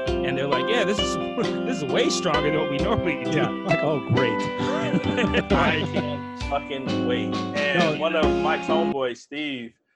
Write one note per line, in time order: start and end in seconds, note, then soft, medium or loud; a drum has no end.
0.00 0.16 E4 medium
0.00 0.33 G4 medium
0.00 0.49 C5 medium
0.06 1.42 F3 medium
0.06 0.33 G3 medium
0.06 0.33 C4 medium
0.06 0.34 F4 medium
0.06 kick loud
0.06 closed hi-hat medium
0.30 0.74 F4 medium
0.52 0.78 G3 medium
0.52 0.79 C4 medium
0.52 0.79 F4 medium
0.52 0.98 G4 medium
0.52 0.95 C5 medium
0.52 closed hi-hat soft
0.75 1.19 F4 medium
0.97 1.24 G3 medium
0.97 1.24 C4 medium
0.97 1.24 F4 medium
0.97 1.90 G4 medium
0.97 2.34 D5 medium
0.97 kick medium
0.97 closed hi-hat medium
1.21 1.65 F4 medium
1.42 2.79 F3 medium
1.42 1.69 G3 medium
1.42 1.69 C4 medium
1.42 1.69 F4 medium
1.42 cross-stick loud
1.42 closed hi-hat medium
1.66 2.12 F4 medium
1.88 2.15 G3 medium
1.88 2.15 C4 medium
1.88 2.15 F4 medium
1.88 2.35 G4 medium
1.88 closed hi-hat soft
2.13 2.56 F4 medium
2.34 2.60 G3 medium
2.34 2.60 C4 medium
2.34 2.60 F4 medium
2.34 3.26 G4 medium
2.34 3.20 C5 medium
2.34 kick medium
2.34 closed hi-hat medium
2.58 2.89 F4 soft
2.79 3.05 G3 medium
2.79 6.29 G3 medium
2.79 3.05 C4 medium
2.79 3.05 E4 medium
2.79 kick medium
2.79 closed hi-hat medium
3.03 3.48 E4 medium
3.20 3.50 G3 medium
3.20 3.66 B4 medium
3.24 3.51 C4 medium
3.24 3.51 E4 medium
3.24 3.71 G4 medium
3.24 closed hi-hat soft
3.49 3.93 E4 soft
3.69 3.96 G3 medium
3.69 3.96 C4 medium
3.69 3.96 E4 medium
3.69 4.61 G4 medium
3.69 3.83 E5 medium
3.69 cross-stick soft
3.69 closed hi-hat medium
3.94 4.25 E4 medium
4.14 4.41 G3 medium
4.14 4.41 B3 medium
4.14 5.50 B3 medium
4.14 4.41 D4 medium
4.14 5.14 B4 medium
4.14 snare soft
4.38 4.84 D4 medium
4.38 snare soft
4.59 4.86 G3 medium
4.59 4.86 B3 medium
4.59 4.86 D4 medium
4.59 5.06 G4 medium
4.59 high tom medium
4.82 5.28 D4 medium
4.82 mid tom medium
5.04 5.31 G3 medium
5.04 5.31 B3 medium
5.04 5.32 D4 medium
5.04 5.61 G4 medium
5.04 mid tom medium
5.27 5.61 D4 medium
5.27 floor tom medium
5.50 6.11 G2 soft
5.50 6.11 D3 soft
5.50 6.12 B3 medium
5.50 5.95 B3 medium
5.50 kick loud
5.50 crash loud
5.96 6.96 B3 medium
5.96 closed hi-hat soft
6.40 6.96 D4 medium
6.40 kick medium
6.40 closed hi-hat medium
6.86 7.47 G#2 soft
6.86 7.47 F#3 soft
6.86 8.23 F#3 medium
6.86 7.47 C4 medium
6.86 snare medium
7.32 8.32 F#4 medium
7.32 snare medium
7.56 snare medium
7.78 8.24 D#4 medium
7.78 snare medium
8.22 8.46 F3 medium
8.22 8.49 G#3 medium
8.22 8.49 C#4 medium
8.22 8.91 C#4 medium
8.22 8.49 F4 medium
8.22 kick loud
8.22 crash loud
8.46 8.93 F3 medium
8.68 8.93 G#3 medium
8.68 8.93 C#4 medium
8.68 8.93 F4 medium
8.68 ride soft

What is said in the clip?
And they're like, yeah, this is this is way stronger than what we normally do. yeah, like oh great. I can't fucking wait. And No. one of Mike's homeboys, Steve,